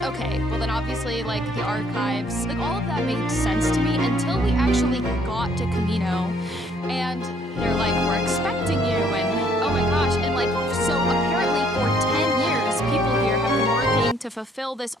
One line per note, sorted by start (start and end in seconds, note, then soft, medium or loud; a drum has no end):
0.00 0.18 C3 medium
0.00 0.71 G3 soft
0.00 0.53 D#4 soft
0.00 0.17 F4 medium
0.00 0.88 G4 soft
0.00 0.35 C5 soft
0.00 0.18 D5 medium
0.18 0.47 C2 medium
0.18 1.24 C3 medium
0.18 1.22 D#4 medium
0.18 0.52 C5 medium
0.36 1.24 C5 soft
0.52 1.05 D#4 soft
0.52 0.61 G4 medium
0.52 0.60 C5 medium
0.52 0.60 D#5 medium
0.52 0.90 D#5 medium
0.72 1.24 G3 soft
0.88 0.97 G4 soft
0.88 1.24 G4 soft
0.88 0.96 C5 medium
0.88 1.57 C5 medium
0.88 0.97 D#5 medium
1.06 1.24 D#4 soft
1.23 1.51 A#1 medium
1.23 2.26 A#2 medium
1.23 1.92 D4 medium
1.40 2.42 D5 soft
1.56 1.64 F4 medium
1.56 2.09 F4 soft
1.56 1.93 G4 medium
1.56 1.64 A#4 medium
1.56 1.65 D5 medium
1.56 1.65 F5 medium
1.75 2.78 F3 soft
1.93 2.27 C4 medium
1.93 2.01 F4 medium
1.93 2.27 F4 medium
1.93 2.95 A#4 medium
1.93 2.02 A#4 medium
1.93 2.01 D5 medium
1.93 2.01 F5 medium
2.10 2.60 F4 medium
2.26 2.55 A#1 medium
2.26 3.29 A#2 medium
2.26 2.95 A#3 medium
2.26 2.60 A#4 medium
2.43 3.31 D5 medium
2.60 2.69 F4 medium
2.60 3.13 F4 medium
2.60 2.96 G4 medium
2.60 2.68 A#4 medium
2.60 2.69 D5 medium
2.60 2.69 F5 medium
2.79 3.81 F3 medium
2.95 3.13 C4 loud
2.95 3.03 F4 medium
2.95 3.30 F4 medium
2.95 3.03 A#4 medium
2.95 3.98 A#4 medium
2.95 3.04 D5 medium
2.95 3.04 F5 medium
3.14 3.30 D4 loud
3.14 3.62 F4 medium
3.30 3.58 A#1 medium
3.30 4.34 A#2 medium
3.30 3.99 D#4 loud
3.30 3.64 A#4 medium
3.47 4.34 C#5 medium
3.63 3.71 F4 medium
3.63 4.15 F4 medium
3.63 3.99 G4 medium
3.63 3.71 A#4 medium
3.63 3.71 C#5 medium
3.63 3.71 F5 medium
3.82 5.05 F3 medium
3.99 4.33 C#4 loud
3.99 4.07 F4 medium
3.99 5.04 F4 medium
3.99 4.07 A#4 medium
3.99 4.34 A#4 medium
3.99 4.07 C#5 medium
3.99 4.07 F5 medium
4.16 4.65 F4 medium
4.32 4.61 B1 medium
4.32 5.05 B2 medium
4.32 5.02 B3 loud
4.49 5.05 D5 medium
4.67 4.75 F4 medium
4.67 5.05 F4 medium
4.67 4.75 G4 medium
4.67 4.75 D5 medium
4.67 4.75 G5 medium
4.85 5.05 B3 medium
5.03 5.33 C2 medium
5.03 5.39 C3 medium
5.03 5.38 G3 medium
5.03 5.12 E4 medium
5.03 5.38 A#4 medium
5.03 5.12 A#4 medium
5.03 5.12 C#5 medium
5.03 5.12 G5 medium
5.21 5.40 A#4 soft
5.21 5.40 C#5 soft
5.38 5.68 F2 medium
5.38 6.46 F3 medium
5.38 7.39 F3 medium
5.38 5.70 G#4 medium
5.56 6.64 C5 soft
5.74 5.82 F4 soft
5.74 6.28 F4 soft
5.74 5.82 G#4 medium
5.74 5.92 G#4 medium
5.74 5.82 C5 medium
5.74 5.82 G#5 medium
5.93 7.01 C4 soft
5.93 6.65 A#4 medium
6.11 6.19 F4 soft
6.11 6.19 G#4 soft
6.11 7.19 G#4 soft
6.11 6.19 C5 medium
6.11 6.19 G#5 medium
6.30 6.82 F4 soft
6.47 6.77 F2 medium
6.47 7.55 F3 medium
6.65 7.56 G#4 medium
6.65 7.90 C5 soft
6.83 7.38 F4 soft
6.83 6.91 F4 soft
6.83 6.91 G#4 soft
6.83 6.91 C5 soft
6.83 6.91 G#5 soft
7.02 8.62 C4 soft
7.20 7.29 F4 soft
7.20 8.43 G#4 soft
7.20 7.29 G#4 soft
7.20 7.28 C5 soft
7.20 7.28 G#5 soft
7.39 7.72 F4 soft
7.55 7.85 F1 medium
7.55 7.85 F2 medium
7.55 8.63 F3 medium
7.55 8.23 G#3 medium
7.55 8.23 C4 medium
7.55 8.29 G#4 medium
7.55 8.23 F5 medium
7.55 8.23 G#5 medium
7.55 8.23 G#5 loud
7.55 tam-tam medium
7.73 8.62 F4 soft
7.91 8.04 F3 medium
7.91 7.99 G#3 medium
7.91 8.04 C4 medium
7.91 7.99 F4 medium
7.91 8.26 C5 medium
8.09 8.62 F5 medium
8.26 8.61 F3 medium
8.26 8.40 F3 medium
8.26 8.35 G#3 medium
8.26 8.63 C4 medium
8.26 8.40 C4 medium
8.26 8.35 F4 medium
8.26 8.62 F4 medium
8.26 8.61 C5 medium
8.26 8.62 C5 medium
8.26 8.61 F5 medium
8.26 8.60 F5 medium
8.44 8.62 G#4 medium
8.60 8.90 G1 medium
8.60 9.68 G2 medium
8.60 8.90 G2 medium
8.60 9.31 E3 medium
8.60 9.68 A#3 medium
8.60 9.33 E4 medium
8.60 9.32 E5 medium
8.60 9.32 E5 loud
8.60 9.67 E5 medium
8.60 8.96 E5 medium
8.78 9.68 E4 medium
8.95 9.09 E3 medium
8.95 9.03 A#3 medium
8.95 9.09 A#3 medium
8.95 9.03 E4 medium
8.95 9.31 A#4 medium
8.95 9.32 G5 medium
9.14 9.68 E5 medium
9.31 9.44 E3 medium
9.31 9.66 A3 medium
9.31 9.44 A#3 medium
9.31 9.40 A#3 medium
9.31 9.40 E4 medium
9.31 9.68 A4 medium
9.31 9.68 A#4 medium
9.31 9.66 E5 medium
9.31 9.66 A5 medium
9.31 9.67 A5 medium
9.50 9.68 G4 medium
9.65 9.95 F1 medium
9.65 10.70 F2 medium
9.65 9.95 F2 medium
9.65 10.19 G#3 medium
9.65 10.37 G#3 medium
9.65 10.21 G#4 medium
9.65 10.36 F5 medium
9.65 10.00 F5 medium
9.65 10.19 G#5 medium
9.83 10.87 F4 medium
10.00 10.13 F3 medium
10.00 10.14 G#3 medium
10.00 10.09 C4 medium
10.00 10.09 F4 medium
10.00 10.38 G#4 medium
10.00 10.36 C5 medium
10.19 10.38 F3 medium
10.19 10.39 F4 medium
10.19 11.22 F5 medium
10.19 10.37 F5 medium
10.19 10.38 F5 medium
10.37 10.50 F3 medium
10.37 11.39 G#3 medium
10.37 10.50 G#3 medium
10.37 10.55 G#3 medium
10.37 10.45 C4 medium
10.37 10.45 F4 medium
10.37 10.56 G#4 medium
10.37 11.04 C5 medium
10.37 10.71 C5 medium
10.37 11.39 F5 medium
10.37 10.55 G#5 medium
10.37 10.43 G#5 medium
10.53 10.72 C4 medium
10.53 11.58 G#4 medium
10.53 10.71 C5 medium
10.53 10.71 C6 loud
10.53 10.61 C6 medium
10.70 10.99 F1 medium
10.70 11.76 F2 medium
10.70 11.00 F2 medium
10.70 11.41 A#3 medium
10.70 11.05 A#4 medium
10.70 11.43 A#4 medium
10.70 11.39 A#5 loud
10.70 11.40 A#5 medium
10.88 11.76 F4 soft
11.05 11.18 F3 medium
11.05 11.18 G#3 medium
11.05 11.13 C4 medium
11.05 11.13 F4 medium
11.05 11.41 G#4 medium
11.05 11.40 C5 medium
11.24 11.76 F5 medium
11.41 11.54 F3 medium
11.41 11.54 G#3 medium
11.41 11.75 G#3 medium
11.41 11.49 C4 medium
11.41 11.50 F4 medium
11.41 11.76 G#4 medium
11.41 12.08 C5 medium
11.41 11.76 F5 medium
11.41 11.75 F5 medium
11.41 11.75 G#5 medium
11.59 12.62 G#4 medium
11.74 12.03 G#1 medium
11.74 12.80 G#2 medium
11.74 12.04 G#2 medium
11.74 12.45 G#3 medium
11.74 12.46 C4 loud
11.74 12.47 C5 medium
11.74 12.45 D#5 medium
11.74 12.08 D#5 medium
11.74 12.45 C6 loud
11.74 12.44 C6 medium
11.91 12.80 D#4 medium
12.09 12.23 D#3 medium
12.09 12.23 G#3 medium
12.09 12.18 C4 medium
12.09 12.18 D#4 medium
12.09 12.45 C5 medium
12.09 12.78 D#5 medium
12.28 12.81 D#5 medium
12.45 12.58 D#3 medium
12.45 12.63 G#3 medium
12.45 12.81 G#3 medium
12.45 12.58 G#3 medium
12.45 12.54 C4 medium
12.45 12.54 D#4 medium
12.45 12.64 G#4 medium
12.45 12.81 C5 medium
12.45 12.80 D#5 medium
12.45 12.63 G#5 loud
12.45 12.63 G#5 medium
12.62 12.78 F3 medium
12.62 12.78 F4 medium
12.62 12.81 G#4 medium
12.62 12.79 F5 medium
12.62 12.70 F5 medium
12.78 13.08 A#1 medium
12.78 13.08 A#2 medium
12.78 13.84 A#2 medium
12.78 13.31 G3 medium
12.78 13.49 G3 medium
12.78 13.50 G4 medium
12.78 13.49 C#5 medium
12.78 13.14 C#5 medium
12.78 13.48 G5 loud
12.78 13.24 G5 medium
12.96 13.84 C#4 medium
13.13 13.27 C#3 medium
13.13 13.28 G3 medium
13.13 13.22 C#4 medium
13.13 13.22 G4 medium
13.13 13.49 A#4 medium
13.13 13.49 C5 medium
13.32 13.84 C#5 medium
13.48 13.62 C#3 medium
13.48 13.82 G3 medium
13.48 13.62 G3 medium
13.48 13.65 C#4 medium
13.48 13.57 C#4 medium
13.48 13.57 G4 medium
13.48 14.11 A#4 medium
13.48 13.84 A#4 medium
13.48 13.66 C#5 medium
13.48 13.84 C#5 medium
13.48 13.66 C#6 loud
13.48 13.67 C#6 medium
13.66 13.73 A#3 medium
13.66 13.84 G4 medium
13.66 13.74 A#4 medium
13.66 13.83 A#5 loud
13.66 13.73 A#5 loud
13.82 14.11 G#1 medium
13.82 14.11 G#2 medium
13.82 14.11 G#3 medium
13.82 13.99 C4 loud
13.82 14.01 C5 loud
13.82 14.11 C5 medium
13.82 13.99 C6 loud
13.99 14.11 A#3 medium
13.99 14.11 C4 medium
13.99 14.11 A#4 medium
13.99 14.11 A#5 loud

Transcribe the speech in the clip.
Okay. Well then obviously like the archives, like all of that made sense to me until we actually got to Kamino and they're like, we're expecting you, and oh my gosh. And like, so apparently for 10 years, people here have been working to fulfill this